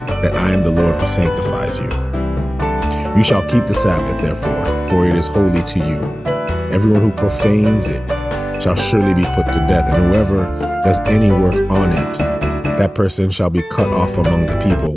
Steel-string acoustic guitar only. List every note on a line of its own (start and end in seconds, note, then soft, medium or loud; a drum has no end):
0.08 muted steel-string acoustic guitar stroke medium
0.32 0.53 D3 medium
0.32 0.54 A3 medium
0.32 0.54 B3 medium
0.32 0.53 F#4 medium
0.54 0.76 D3 soft
0.54 0.77 A3 soft
0.54 0.77 B3 soft
0.54 0.77 F#4 soft
0.78 0.99 D3 medium
0.78 1.00 A3 medium
0.78 1.00 B3 medium
0.78 0.99 F#4 medium
1.00 1.45 B2 medium
1.00 1.44 D3 medium
1.00 1.45 G3 medium
1.00 1.45 B3 medium
1.00 1.45 G4 medium
1.45 1.90 D3 soft
1.45 1.91 G3 medium
1.45 1.91 B3 soft
1.45 1.91 G4 medium
1.91 muted steel-string acoustic guitar stroke medium
2.13 2.36 E3 medium
2.13 2.36 G3 medium
2.13 2.36 C4 medium
2.13 2.36 E4 medium
2.37 2.59 E3 medium
2.37 2.59 G3 medium
2.37 2.59 C4 soft
2.37 2.58 E4 medium
2.59 2.82 E3 soft
2.59 2.82 G3 medium
2.59 2.82 C4 medium
2.59 2.82 E4 medium
2.83 3.28 D3 medium
2.83 3.28 A3 medium
2.83 3.28 D4 medium
2.83 3.29 F#4 medium
3.29 3.74 D3 soft
3.29 3.74 A3 medium
3.29 3.74 D4 medium
3.29 3.74 F#4 soft
3.74 muted steel-string acoustic guitar stroke medium
3.97 4.19 A3 medium
3.97 4.19 C4 medium
3.97 4.19 E4 medium
4.20 4.42 E3 soft
4.20 4.42 A3 soft
4.20 4.43 C4 medium
4.20 4.43 E4 soft
4.44 4.66 A3 medium
4.44 4.66 C4 medium
4.44 4.66 E4 medium
4.66 5.10 D3 medium
4.66 5.10 A3 medium
4.66 5.11 D4 medium
4.66 5.11 F#4 medium
5.11 5.56 D3 soft
5.11 5.55 A3 soft
5.11 5.56 D4 soft
5.11 5.56 F#4 medium
5.57 muted steel-string acoustic guitar stroke medium
5.80 6.03 A3 medium
5.80 6.02 D4 medium
5.80 6.02 F#4 medium
6.03 6.25 D3 soft
6.03 6.25 A3 soft
6.03 6.25 D4 medium
6.03 6.24 F#4 medium
6.25 6.48 A3 soft
6.25 6.48 D4 medium
6.25 6.47 F#4 medium
6.48 6.93 B2 medium
6.48 6.93 E3 medium
6.48 6.94 G3 medium
6.48 6.94 B3 medium
6.48 6.94 F#4 medium
6.94 7.39 E3 soft
6.94 7.39 G3 soft
6.94 7.39 B3 soft
6.94 7.39 F#4 medium
7.39 muted steel-string acoustic guitar stroke medium
7.63 7.83 F#3 medium
7.63 7.84 B3 medium
7.63 7.84 D4 medium
7.63 7.85 F#4 medium
7.84 8.07 F#3 soft
7.84 8.07 B3 soft
7.84 8.06 D4 soft
7.84 8.06 F#4 medium
8.07 8.30 F#3 medium
8.07 8.30 B3 medium
8.07 8.30 D4 medium
8.07 8.30 F#4 medium
8.31 8.76 D3 medium
8.31 8.76 G3 medium
8.31 8.76 B3 medium
8.31 8.77 D4 medium
8.31 8.77 G4 medium
8.78 9.22 G3 soft
8.78 9.22 B3 soft
8.78 9.22 D4 medium
8.78 9.23 G4 medium
9.23 muted steel-string acoustic guitar stroke medium
9.45 9.67 E3 medium
9.45 9.67 A3 medium
9.45 9.68 C4 medium
9.45 9.67 E4 medium
9.68 9.90 E3 soft
9.68 9.90 A3 medium
9.68 9.91 C4 soft
9.68 9.90 E4 medium
9.91 10.14 E3 soft
9.91 10.14 A3 medium
9.91 10.14 C4 medium
9.91 10.13 E4 medium
10.15 10.59 D3 medium
10.15 10.59 A3 medium
10.15 10.60 D4 medium
10.15 10.60 F4 medium
10.60 11.04 D3 soft
10.60 11.05 A3 soft
10.60 11.05 D4 soft
10.60 11.06 F4 medium
11.05 muted steel-string acoustic guitar stroke medium
11.29 11.51 G3 medium
11.29 11.51 B3 medium
11.29 11.51 G4 medium
11.51 11.73 D3 medium
11.51 11.73 G3 medium
11.51 11.74 B3 medium
11.51 11.73 G4 medium
11.74 11.97 G3 medium
11.74 11.96 B3 medium
11.74 11.96 G4 medium
11.97 12.11 F#3 medium
11.97 12.11 A3 medium
11.97 12.12 D4 medium
12.19 12.34 F#3 medium
12.19 12.34 A3 medium
12.19 12.34 D4 medium
12.42 12.57 F#3 medium
12.42 12.57 A3 medium
12.42 12.57 D4 medium
12.65 12.80 F#3 medium
12.65 12.80 A3 medium
12.65 12.80 D4 loud
13.78 14.23 G3 medium
13.78 14.24 B3 medium
13.78 14.24 F#4 medium
14.24 14.69 G3 soft
14.24 14.69 B3 medium
14.24 14.70 F#4 medium
14.70 muted steel-string acoustic guitar stroke medium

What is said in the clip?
that I am the Lord who sanctifies you. You shall keep the Sabbath, therefore, for it is holy to you. Everyone who profanes it shall surely be put to death, and whoever does any work on it, that person shall be cut off among the people.